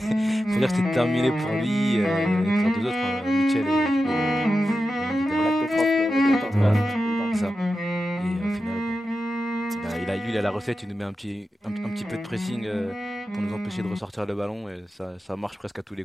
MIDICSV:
0, 0, Header, 1, 2, 480
1, 0, Start_track
1, 0, Key_signature, 5, "major"
1, 0, Tempo, 798935
1, 989, Time_signature, 3, 2, 24, 8
1, 2437, Tempo, 823045
1, 4357, Tempo, 834492
1, 4837, Tempo, 867052
1, 6757, Tempo, 823045
1, 8124, End_track
2, 0, Start_track
2, 0, Title_t, "Cello"
2, 0, Program_c, 0, 42
2, 36, Note_on_c, 0, 57, 79
2, 272, Note_on_c, 0, 56, 83
2, 273, Note_off_c, 0, 57, 0
2, 390, Note_off_c, 0, 56, 0
2, 400, Note_on_c, 0, 54, 84
2, 509, Note_on_c, 0, 52, 80
2, 516, Note_off_c, 0, 54, 0
2, 748, Note_off_c, 0, 52, 0
2, 754, Note_on_c, 0, 51, 82
2, 871, Note_off_c, 0, 51, 0
2, 882, Note_on_c, 0, 52, 87
2, 994, Note_on_c, 0, 56, 91
2, 995, Note_off_c, 0, 52, 0
2, 1227, Note_off_c, 0, 56, 0
2, 1227, Note_on_c, 0, 52, 99
2, 1348, Note_off_c, 0, 52, 0
2, 1351, Note_on_c, 0, 54, 87
2, 1464, Note_on_c, 0, 56, 95
2, 1471, Note_off_c, 0, 54, 0
2, 1585, Note_off_c, 0, 56, 0
2, 1593, Note_on_c, 0, 58, 85
2, 1708, Note_on_c, 0, 59, 94
2, 1713, Note_off_c, 0, 58, 0
2, 1946, Note_on_c, 0, 61, 88
2, 1948, Note_off_c, 0, 59, 0
2, 2187, Note_off_c, 0, 61, 0
2, 2189, Note_on_c, 0, 63, 97
2, 2311, Note_off_c, 0, 63, 0
2, 2314, Note_on_c, 0, 61, 90
2, 2436, Note_off_c, 0, 61, 0
2, 2436, Note_on_c, 0, 51, 77
2, 2438, Note_on_c, 0, 59, 98
2, 2658, Note_off_c, 0, 51, 0
2, 2671, Note_off_c, 0, 59, 0
2, 2673, Note_on_c, 0, 56, 93
2, 2794, Note_off_c, 0, 56, 0
2, 2799, Note_on_c, 0, 58, 80
2, 2917, Note_off_c, 0, 58, 0
2, 2920, Note_on_c, 0, 59, 93
2, 3037, Note_off_c, 0, 59, 0
2, 3042, Note_on_c, 0, 61, 91
2, 3153, Note_on_c, 0, 63, 98
2, 3158, Note_off_c, 0, 61, 0
2, 3387, Note_off_c, 0, 63, 0
2, 3395, Note_on_c, 0, 64, 96
2, 3630, Note_off_c, 0, 64, 0
2, 3636, Note_on_c, 0, 61, 103
2, 3753, Note_off_c, 0, 61, 0
2, 3763, Note_on_c, 0, 59, 84
2, 3877, Note_on_c, 0, 44, 99
2, 3879, Note_off_c, 0, 59, 0
2, 3994, Note_off_c, 0, 44, 0
2, 4004, Note_on_c, 0, 59, 85
2, 4120, Note_off_c, 0, 59, 0
2, 4120, Note_on_c, 0, 58, 89
2, 4352, Note_on_c, 0, 56, 81
2, 4359, Note_off_c, 0, 58, 0
2, 4473, Note_off_c, 0, 56, 0
2, 4480, Note_on_c, 0, 54, 74
2, 4592, Note_on_c, 0, 53, 81
2, 4595, Note_off_c, 0, 54, 0
2, 4830, Note_off_c, 0, 53, 0
2, 4831, Note_on_c, 0, 54, 76
2, 4952, Note_off_c, 0, 54, 0
2, 4960, Note_on_c, 0, 56, 69
2, 5074, Note_off_c, 0, 56, 0
2, 5078, Note_on_c, 0, 58, 76
2, 5313, Note_off_c, 0, 58, 0
2, 5323, Note_on_c, 0, 58, 79
2, 5795, Note_off_c, 0, 58, 0
2, 5798, Note_on_c, 0, 59, 60
2, 6275, Note_off_c, 0, 59, 0
2, 6746, Note_on_c, 0, 56, 54
2, 6978, Note_off_c, 0, 56, 0
2, 6995, Note_on_c, 0, 52, 59
2, 7119, Note_off_c, 0, 52, 0
2, 7119, Note_on_c, 0, 54, 51
2, 7239, Note_off_c, 0, 54, 0
2, 7240, Note_on_c, 0, 56, 54
2, 7361, Note_off_c, 0, 56, 0
2, 7361, Note_on_c, 0, 57, 52
2, 7477, Note_on_c, 0, 59, 62
2, 7479, Note_off_c, 0, 57, 0
2, 7712, Note_off_c, 0, 59, 0
2, 7715, Note_on_c, 0, 56, 61
2, 7950, Note_off_c, 0, 56, 0
2, 7956, Note_on_c, 0, 54, 57
2, 8124, Note_off_c, 0, 54, 0
2, 8124, End_track
0, 0, End_of_file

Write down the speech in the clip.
Faut dire que c'était terminé pour lui et pour deux autres, Mitchell et j'ai oublié le, le nom du dernier. Black Petrov, le directeur. C'est ça. Et au final, bon. Il a, il a- lui, il a la recette, il nous met un petit, un, un petit peu de pressing euh, pour nous empêcher de ressortir le ballon et ça, ça marche presque à tous les